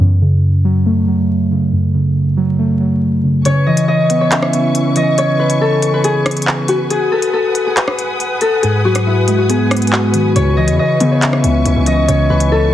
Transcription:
0.00 synth keys F#2
0.22 synth keys C#3
0.65 synth keys F#3
0.86 synth keys A3
1.08 synth keys F#3
1.51 synth keys C#3
1.72 synth keys F#2
1.94 synth keys C#3
2.37 synth keys F#3
2.59 synth keys A3
2.81 synth keys F#3
3.24 synth keys C#3
3.45 synth keys C#3, string section E4 B4 G#5 C#6, harp C#5, closed hi-hat
3.66 synth keys E3, harp D#5
3.77 closed hi-hat
3.88 harp D#5
4.10 synth keys B3, closed hi-hat
4.21 harp C#5
4.31 synth keys C#4, harp E5, clap, closed hi-hat
4.42 cross-stick
4.53 synth keys B3, closed hi-hat
4.75 closed hi-hat
4.96 synth keys E3, harp D#5, closed hi-hat
5.18 harp C#5, closed hi-hat
5.40 harp B4
5.50 closed hi-hat
5.61 harp A4
5.82 closed hi-hat
5.94 harp B4
6.04 harp G#4, closed hi-hat
6.26 cross-stick, closed hi-hat
6.31 closed hi-hat
6.37 closed hi-hat
6.42 closed hi-hat
6.47 clap
6.68 harp F#4, closed hi-hat
6.90 harp G#4, string section F#5 D#6, closed hi-hat
7.12 harp A4
7.22 closed hi-hat
7.33 harp A4
7.55 closed hi-hat
7.66 harp G#4
7.77 harp B4, clap, closed hi-hat
7.88 cross-stick
7.99 closed hi-hat
8.20 closed hi-hat
8.41 harp A4, closed hi-hat
8.63 synth keys G#2, harp G#4, closed hi-hat
8.85 synth keys F#3, harp F#4
8.95 cross-stick, closed hi-hat
9.06 harp E4
9.28 synth keys G#3, closed hi-hat
9.38 harp F#4
9.49 synth keys B3, harp G#4, closed hi-hat
9.71 synth keys G#3, cross-stick, closed hi-hat
9.76 closed hi-hat
9.82 closed hi-hat
9.87 closed hi-hat
9.92 harp F#4, clap
10.14 synth keys D#3, closed hi-hat
10.36 808-style bass C#2, synth keys C#3, string section E4 C#6, harp C#5, closed hi-hat
10.57 synth keys E3, harp D#5
10.68 808-style bass E2, closed hi-hat
10.79 harp D#5
11.00 808-style bass C#3, synth keys B3, closed hi-hat
11.12 harp C#5
11.22 synth keys C#4, harp E5, clap, closed hi-hat
11.33 cross-stick
11.44 808-style bass C#2, synth keys B3, closed hi-hat
11.65 808-style bass C#2, closed hi-hat
11.76 808-style bass C#2
11.86 synth keys E3, harp D#5, closed hi-hat
12.08 808-style bass C#2, synth keys C#3, harp C#5, closed hi-hat
12.30 808-style bass C#2, synth keys E3, harp B4
12.40 closed hi-hat
12.52 harp A4

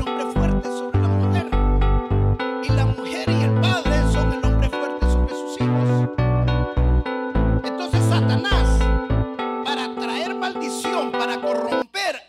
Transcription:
0.06 tine electric piano B3 G4 A4
0.35 analog synth bass G1, tine electric piano B3 G4 B4
0.65 tine electric piano B3 G4 B4
0.94 analog synth bass G2, tine electric piano B3 G4 A4
1.23 tine electric piano B3 G4 A4
1.52 analog synth bass G1, tine electric piano B3 G4 A4
1.81 tine electric piano B3 G4 A4
2.10 analog synth bass G1, tine electric piano B3 G4 A4
2.39 tine electric piano C4 A4 B4
2.69 analog synth bass A1, tine electric piano C4 A4 C5
2.98 tine electric piano C4 A4 B4
3.27 analog synth bass A2, tine electric piano C4 A4 B4
3.56 tine electric piano C4 A4 B4
3.85 analog synth bass A1, tine electric piano C4 A4 B4
4.14 tine electric piano C4 A4 B4
4.43 analog synth bass A1, tine electric piano C4 A4 D5
4.73 tine electric piano D4 F#4 B4
5.02 analog synth bass B1, tine electric piano D4 F#4 B4
5.31 tine electric piano D4 F#4 B4
5.60 analog synth bass B2, tine electric piano D4 F#4 A4
5.89 tine electric piano D4 F#4 B4
6.18 analog synth bass B1, tine electric piano D4 F#4 D5
6.47 tine electric piano D4 F#4 B4
6.77 analog synth bass B1, tine electric piano D4 F#4 B4
7.06 tine electric piano C4 A4 B4
7.35 analog synth bass A1, tine electric piano C4 A4 B4
7.64 tine electric piano C4 A4 D5
7.93 analog synth bass A2, tine electric piano C4 A4 B4
8.22 tine electric piano C4 A4 B4
8.51 analog synth bass A1, tine electric piano C4 A4 B4
8.81 tine electric piano C4 A4 B4
9.10 analog synth bass A1, tine electric piano C4 A4 D5
9.39 tine electric piano B3 G4 A4
9.68 tine electric piano B3 G4 A4
9.97 tine electric piano B3 G4 A4
10.26 tine electric piano B3 G4 A4
10.55 tine electric piano B3 G4 A4
10.84 tine electric piano B3 G4 A4
11.13 tine electric piano B3 G4 B4
11.42 tine electric piano B3 G4 A4, soft synth lead D5
11.72 tine electric piano C4 E4 A4 B4, soft synth lead C5

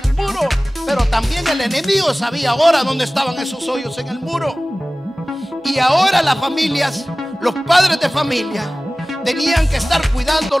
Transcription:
0.04 acid bass C#3, kick, closed hi-hat
0.17 acid bass C#3
0.28 acid bass C#4, snare, closed hi-hat, open hi-hat
0.41 acid bass E3, closed hi-hat
0.52 acid bass C#3, kick, snare, clap, closed hi-hat
0.65 acid bass C#3, snare, closed hi-hat
0.75 acid bass E4, closed hi-hat, open hi-hat
0.89 acid bass E3, snare, closed hi-hat
0.99 acid bass D3, kick, snare, closed hi-hat
1.13 acid bass C#3, finger snap, snare, closed hi-hat
1.22 acid bass B2, kick, snare, closed hi-hat, open hi-hat
1.29 snare, closed hi-hat
1.36 acid bass C#3, snare, closed hi-hat
1.42 snare, closed hi-hat
1.47 acid bass C#4, snare, clap, closed hi-hat
1.60 acid bass G#3, closed hi-hat, mid tom
1.70 acid bass C#4, snare, closed hi-hat, open hi-hat
1.84 acid bass F#3, finger snap, closed hi-hat
1.94 acid bass C#3, analog synth pad C#4
2.08 acid bass C#3
2.14 acid bass C#4, analog synth pad B4 E5 G#5
2.32 acid bass E3
2.42 acid bass C#3
2.56 acid bass C#3
2.66 acid bass E4
2.79 acid bass E3
2.90 acid bass D3
3.03 acid bass C#3
3.14 acid bass C#4
3.27 acid bass E3
3.37 acid bass C#4
3.51 acid bass C#3
3.61 acid bass E4
3.75 acid bass C#4
3.85 acid bass C#3
3.98 acid bass C#3
4.09 acid bass C#4
4.22 acid bass E3
4.33 acid bass C#3
4.46 acid bass C#3
4.57 acid bass E4
4.70 acid bass E3
4.80 acid bass D3
4.94 acid bass C#3
5.04 acid bass C#4
5.18 acid bass E3
5.28 acid bass C#4
5.41 acid bass C#3
5.52 acid bass E4
5.65 acid bass C#4
5.76 acid bass C#3
5.89 acid bass C#3
5.99 acid bass C#4
6.13 acid bass E3
6.23 acid bass C#3
6.37 acid bass C#3
6.47 acid bass E4
6.60 acid bass E3
6.71 acid bass D3
6.84 acid bass C#3
6.95 acid bass C#4
7.08 acid bass E3
7.18 acid bass C#4
7.32 acid bass C#3
7.42 acid bass E4
7.56 acid bass C#4
7.66 acid bass C#3
7.79 acid bass C#3
7.90 acid bass C#4
8.03 acid bass E3
8.14 acid bass C#3
8.27 acid bass C#3
8.37 acid bass E4
8.51 acid bass E3
8.61 acid bass D3
8.75 acid bass C#3
8.85 acid bass C#4
8.99 acid bass E3
9.09 acid bass C#4
9.22 acid bass C#3
9.33 acid bass E4
9.46 acid bass C#4
9.56 acid bass C#3, kick, closed hi-hat, crash, sub drop, shaker
9.70 acid bass C#3, closed hi-hat, shaker
9.80 acid bass C#4, snare, closed hi-hat, open hi-hat, shaker
9.94 acid bass E3, finger snap, closed hi-hat, shaker
10.04 acid bass C#3, kick, snare, clap, closed hi-hat, shaker
10.18 acid bass C#3, snare, closed hi-hat, shaker
10.28 acid bass E4, finger snap, closed hi-hat, open hi-hat, shaker
10.41 acid bass E3, snare, closed hi-hat, shaker

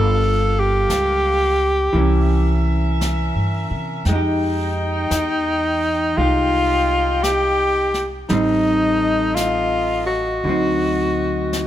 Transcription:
Already playing: upright bass G1, hollow-body jazz guitar G3 A#3 F4 A4, saxophone section A#3 A4 F5, alto saxophone A4
0.59 alto saxophone G4
0.89 upright bass C#2, brush sweep, snare, hi-hat pedal
1.93 upright bass C2, hollow-body jazz guitar E3 A#3, saxophone section C#4 A#4 E5, brush sweep
1.98 hollow-body jazz guitar C#4
3.01 brush sweep, snare, hi-hat pedal
3.35 upright bass G2
3.71 upright bass C3
4.05 upright bass F2, saxophone section D#4 G5, alto saxophone D#4, brush sweep, snare
4.09 hollow-body jazz guitar G#3 D#4
4.16 hollow-body jazz guitar G4
5.11 upright bass E2, brush sweep, snare, hi-hat pedal
6.15 upright bass C2, hollow-body jazz guitar G#3, alto saxophone F4, saxophone section G5, brush sweep
6.19 hollow-body jazz guitar D#4 G4
7.23 alto saxophone G4, brush sweep, snare, hi-hat pedal
7.94 snare
8.28 upright bass A1, hollow-body jazz guitar G3, saxophone section C4 A4 D#5, alto saxophone D#4, brush sweep, snare
8.33 hollow-body jazz guitar C4 D#4
9.35 alto saxophone F4, brush sweep, snare, hi-hat pedal
10.06 alto saxophone F#4
10.43 upright bass D2, hollow-body jazz guitar D3 F#3, saxophone section F#4 D#5, brush sweep
10.49 hollow-body jazz guitar C4 D#4
11.53 brush sweep, snare, hi-hat pedal

